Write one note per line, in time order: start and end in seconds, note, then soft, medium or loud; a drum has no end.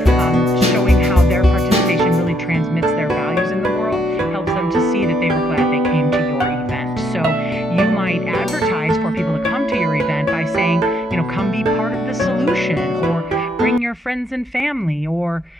0.00 0.12 A3 soft
0.00 0.60 D4 medium
0.06 2.26 B2 medium
0.06 1.44 F#4 medium
0.06 0.58 B4 medium
0.06 kick loud
0.06 shaker medium
0.19 shaker medium
0.34 0.88 B3 medium
0.47 shaker soft
0.61 1.16 D4 medium
0.61 snare loud
0.61 shaker medium
0.76 shaker soft
0.88 1.99 B3 medium
0.88 kick medium
0.88 shaker soft
1.02 snare soft
1.02 shaker soft
1.16 1.71 D4 medium
1.16 kick loud
1.16 shaker medium
1.31 shaker soft
1.44 2.32 F#4 medium
1.44 kick medium
1.58 shaker medium
1.71 2.82 D4 medium
1.71 2.00 G4 medium
1.71 snare medium
1.71 shaker medium
1.85 shaker soft
1.99 2.54 B3 medium
1.99 2.78 A4 medium
2.12 shaker medium
2.27 4.25 B2 medium
2.54 4.25 A3 medium
2.82 3.64 D4 medium
2.82 3.11 A4 medium
3.10 3.91 F#4 medium
3.10 3.22 B4 medium
3.37 4.20 F#3 medium
3.37 3.65 C#5 medium
3.65 4.50 D4 soft
3.65 4.18 B4 medium
3.92 4.25 F#4 medium
4.19 4.46 E3 medium
4.19 4.45 B4 medium
4.47 6.46 E3 medium
4.47 4.76 G4 medium
4.75 5.57 B3 medium
4.75 5.26 A4 medium
5.02 5.85 D4 medium
5.30 5.57 G4 medium
5.30 6.12 G4 medium
5.57 6.96 B3 medium
5.57 5.86 G4 medium
5.85 7.24 D4 soft
5.85 6.14 B4 medium
6.13 6.46 G4 medium
6.13 6.41 D5 medium
6.40 6.68 B2 medium
6.40 7.26 F#5 medium
6.69 8.68 B2 medium
6.97 8.62 A3 medium
7.24 8.06 D4 medium
7.24 7.81 E5 medium
7.52 8.34 A4 medium
7.78 8.61 F#3 medium
7.78 8.36 D5 loud
8.07 8.68 D4 soft
8.33 8.48 G4 medium
8.33 8.62 B4 medium
8.48 8.67 A4 soft
8.62 8.90 A3 medium
8.62 8.88 A4 medium
8.89 11.11 A3 medium
8.89 9.46 A4 medium
9.17 9.99 C#4 medium
9.45 10.27 E4 medium
9.45 9.73 C#5 medium
9.72 9.99 B4 medium
9.72 10.55 B4 medium
10.00 11.16 C#4 medium
10.00 10.29 B4 medium
10.27 10.82 E4 medium
10.27 10.53 C#5 medium
10.55 10.83 G4 medium
10.55 11.41 B4 medium
10.82 11.16 E4 soft
10.82 11.64 A4 medium
11.11 13.10 B2 medium
11.38 13.10 A3 medium
11.66 12.49 D4 soft
11.66 12.23 A4 medium
11.94 12.76 F#4 medium
12.20 13.04 F#3 medium
12.20 12.46 C#5 medium
12.48 13.35 D4 medium
12.48 13.02 B4 medium
12.77 13.10 F#4 medium
13.03 13.30 E3 medium
13.03 13.32 B4 medium
13.31 13.78 E3 medium
13.31 13.60 G4 medium
13.59 13.78 B3 medium
13.59 13.78 A4 medium